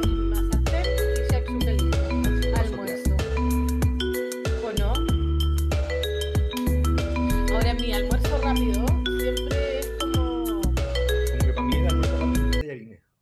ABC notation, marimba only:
X:1
M:4/4
L:1/16
Q:"Swing 16ths" 1/4=95
K:Emix
V:1 name="Marimba"
E z3 c B G z2 B, B E c B, G B | z2 B z A B,4 F B z A z2 E | E z3 d B G z2 B, B E d B, G B | z2 B z A B,4 F B z A z2 E |
E z3 c B G z2 B, B E c B, G B |]